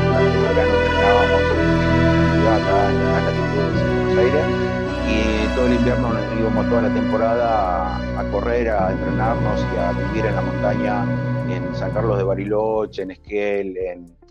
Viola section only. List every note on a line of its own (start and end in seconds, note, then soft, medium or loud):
0.00 0.46 G4 loud
0.46 1.54 B4 loud
1.54 2.62 E4 loud
2.62 3.35 G4 medium
3.34 3.53 F#4 medium
3.54 3.72 E4 medium
3.72 4.86 F#4 loud
4.86 5.65 C#4 medium
5.67 5.88 B3 medium
5.88 6.09 A3 medium
6.09 7.39 B3 medium
8.80 12.07 B3 medium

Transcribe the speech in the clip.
Durante el verano entrenábamos en, en, la ciudad, acá en estas latitudes en Buenos Aires, y todo el invierno nos íbamos toda la temporada a, correr, a entrenarnos y a vivir en la montaña, en San Carlos de Bariloche, en Esquel, en